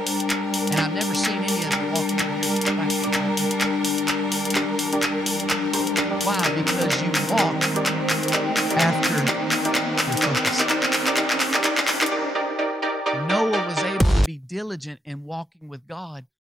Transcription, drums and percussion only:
0.07 open hi-hat
0.20 closed hi-hat
0.30 clap, closed hi-hat
0.54 open hi-hat
0.67 closed hi-hat
0.72 closed hi-hat
0.77 clap, closed hi-hat
1.01 open hi-hat
1.15 closed hi-hat
1.25 clap, closed hi-hat
1.48 open hi-hat
1.62 closed hi-hat
1.72 clap, closed hi-hat
1.96 open hi-hat
2.09 closed hi-hat
2.19 clap, closed hi-hat
2.43 open hi-hat
2.56 closed hi-hat
2.61 closed hi-hat
2.66 clap, closed hi-hat
2.90 open hi-hat
3.04 closed hi-hat
3.14 clap, closed hi-hat
3.37 open hi-hat
3.51 closed hi-hat
3.61 clap, closed hi-hat
3.85 open hi-hat
3.98 closed hi-hat
4.08 clap, closed hi-hat
4.32 open hi-hat
4.45 closed hi-hat
4.50 closed hi-hat
4.55 clap, closed hi-hat
4.79 open hi-hat
4.93 closed hi-hat
5.03 clap, closed hi-hat
5.26 open hi-hat
5.40 closed hi-hat
5.50 clap, closed hi-hat
5.73 open hi-hat
5.87 closed hi-hat
5.97 clap, closed hi-hat
6.21 open hi-hat
6.34 closed hi-hat
6.39 closed hi-hat
6.44 clap, closed hi-hat
6.68 clap, open hi-hat
6.82 closed hi-hat
6.92 clap, closed hi-hat
7.15 clap, open hi-hat
7.29 closed hi-hat
7.39 clap, closed hi-hat
7.62 clap, open hi-hat
7.76 closed hi-hat
7.86 clap, closed hi-hat
8.10 clap, open hi-hat
8.23 closed hi-hat
8.28 closed hi-hat
8.33 clap, closed hi-hat
8.57 clap, open hi-hat
8.71 closed hi-hat
8.81 clap, closed hi-hat
9.04 clap, open hi-hat
9.18 closed hi-hat
9.28 clap, closed hi-hat
9.52 clap, open hi-hat
9.65 closed hi-hat
9.75 clap, closed hi-hat
9.99 clap, open hi-hat
10.12 closed hi-hat
10.17 closed hi-hat
10.22 clap, closed hi-hat
10.36 clap
10.46 clap, open hi-hat
10.59 clap, closed hi-hat
10.70 clap, closed hi-hat
10.83 clap
10.93 clap, open hi-hat
11.07 clap, closed hi-hat
11.17 clap, closed hi-hat
11.30 clap
11.40 clap, open hi-hat
11.54 clap, closed hi-hat
11.64 clap, closed hi-hat
11.78 clap
11.88 clap, open hi-hat
12.01 clap, closed hi-hat
12.06 closed hi-hat
14.00 kick, closed hi-hat, crash

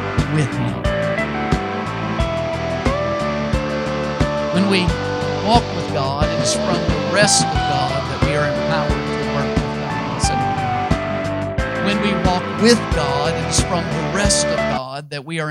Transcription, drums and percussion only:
0.18 kick, snare, closed hi-hat
0.36 high conga
0.52 closed hi-hat, low conga
0.68 closed hi-hat, high conga
0.85 kick, closed hi-hat
1.02 snare, closed hi-hat
1.18 closed hi-hat
1.52 kick, snare, closed hi-hat
1.86 closed hi-hat
2.03 high conga
2.20 kick, closed hi-hat
2.37 closed hi-hat
2.53 closed hi-hat
2.70 closed hi-hat
2.85 kick, snare, closed hi-hat
3.04 high conga
3.19 closed hi-hat, low conga
3.53 kick, closed hi-hat
3.69 closed hi-hat
3.86 closed hi-hat
4.03 closed hi-hat
4.20 kick, snare, closed hi-hat
4.37 closed hi-hat
4.54 closed hi-hat, low conga
4.72 high conga
4.88 kick, closed hi-hat, low conga
5.04 closed hi-hat
5.21 closed hi-hat, high conga, low conga
5.54 kick, snare, closed hi-hat
5.72 high conga
5.88 closed hi-hat, low conga
6.05 closed hi-hat, high conga
6.21 kick, snare
6.39 snare
6.73 snare
6.88 kick, snare, high conga
7.06 high conga
7.22 snare, low conga
7.39 snare, low conga
7.55 kick, crash
7.72 closed hi-hat
7.88 closed hi-hat, low conga
8.05 closed hi-hat
8.22 kick, snare, closed hi-hat
8.38 high conga
8.56 closed hi-hat, low conga
8.89 kick, closed hi-hat
9.07 snare, closed hi-hat
9.23 closed hi-hat
9.41 closed hi-hat
9.56 kick, snare, closed hi-hat
9.74 closed hi-hat
9.90 closed hi-hat, low conga
10.07 high conga
10.23 kick, closed hi-hat
10.41 closed hi-hat
10.58 closed hi-hat, low conga
10.91 kick, snare, closed hi-hat
11.08 high conga
11.24 closed hi-hat, low conga
11.42 closed hi-hat, high conga
11.58 kick, closed hi-hat
11.75 closed hi-hat
11.92 closed hi-hat
12.25 kick, snare, closed hi-hat
12.59 closed hi-hat, low conga
12.76 high conga
12.91 kick, closed hi-hat
13.09 closed hi-hat
13.25 closed hi-hat, low conga
13.42 closed hi-hat
13.58 kick, snare, closed hi-hat
13.75 high conga
13.91 closed hi-hat, low conga
14.10 high conga
14.25 kick, closed hi-hat
14.41 snare, closed hi-hat
14.58 closed hi-hat

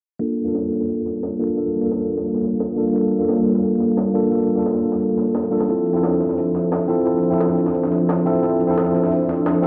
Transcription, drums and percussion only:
0.20 closed hi-hat
0.38 closed hi-hat
0.55 snare, closed hi-hat
0.72 snare, closed hi-hat
0.80 snare
0.89 open hi-hat
1.06 snare, closed hi-hat
1.23 snare, closed hi-hat
1.40 closed hi-hat
1.57 closed hi-hat
1.74 closed hi-hat
1.92 snare, closed hi-hat
2.00 snare
2.09 closed hi-hat
2.17 snare
2.26 closed hi-hat
2.34 snare
2.43 snare, closed hi-hat
2.60 snare, closed hi-hat
2.77 closed hi-hat
2.86 closed hi-hat
2.94 closed hi-hat
3.12 closed hi-hat
3.29 snare, closed hi-hat
3.37 closed hi-hat
3.46 snare, closed hi-hat
3.54 snare
3.63 open hi-hat
3.80 snare, closed hi-hat
3.97 snare, closed hi-hat
4.15 closed hi-hat
4.32 closed hi-hat
4.49 closed hi-hat
4.66 snare, closed hi-hat
4.75 snare
4.83 closed hi-hat
4.92 snare
5.00 closed hi-hat
5.18 snare, closed hi-hat
5.35 snare, closed hi-hat
5.43 snare
5.52 closed hi-hat
5.61 snare, closed hi-hat
5.69 closed hi-hat
5.86 closed hi-hat
6.03 snare, closed hi-hat
6.12 closed hi-hat
6.20 snare, closed hi-hat
6.29 snare
6.38 open hi-hat
6.55 snare, closed hi-hat
6.72 snare, closed hi-hat
6.89 closed hi-hat
7.06 closed hi-hat
7.23 closed hi-hat
7.40 snare, closed hi-hat
7.49 snare
7.58 closed hi-hat
7.66 snare
7.75 closed hi-hat
7.83 snare
7.92 snare, closed hi-hat
8.09 snare, closed hi-hat
8.26 closed hi-hat
8.35 closed hi-hat
8.43 closed hi-hat
8.61 closed hi-hat
8.78 snare, closed hi-hat
8.86 closed hi-hat
8.95 snare, closed hi-hat
9.03 snare
9.12 open hi-hat
9.29 snare, closed hi-hat
9.46 snare, closed hi-hat

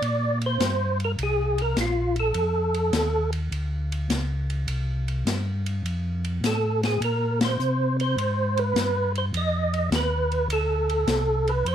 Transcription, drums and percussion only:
0.02 ride
0.41 ride
0.60 snare, hi-hat pedal, ride
1.00 ride
1.19 ride
1.58 ride
1.77 snare, hi-hat pedal, ride
2.16 ride
2.34 ride
2.74 ride
2.93 snare, hi-hat pedal, ride
3.33 ride
3.52 ride
3.92 ride
4.10 snare, hi-hat pedal, ride
4.50 ride
4.68 ride
5.08 ride
5.27 snare, hi-hat pedal, ride
5.66 ride
5.86 ride
6.25 ride
6.44 snare, hi-hat pedal, ride
6.83 snare, ride
7.02 ride
7.41 snare, ride
7.60 hi-hat pedal
8.00 ride
8.18 ride
8.57 ride
8.76 snare, hi-hat pedal, ride
9.15 ride
9.34 ride
9.73 ride
9.92 snare, hi-hat pedal, ride
10.32 ride
10.50 ride
10.89 ride
11.07 snare, hi-hat pedal, ride
11.48 ride
11.66 ride

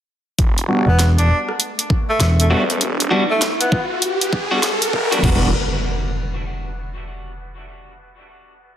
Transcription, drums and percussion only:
0.39 kick, closed hi-hat
0.58 closed hi-hat
0.99 snare, closed hi-hat
1.18 closed hi-hat
1.49 cross-stick
1.60 closed hi-hat
1.79 closed hi-hat
1.90 kick
2.20 snare, closed hi-hat
2.40 closed hi-hat
2.70 closed hi-hat
2.81 closed hi-hat
3.00 closed hi-hat
3.42 snare, closed hi-hat
3.61 closed hi-hat
3.72 kick
4.02 closed hi-hat
4.21 closed hi-hat
4.33 kick
4.63 snare, closed hi-hat
4.82 closed hi-hat
4.93 kick
5.12 closed hi-hat
5.24 kick, crash

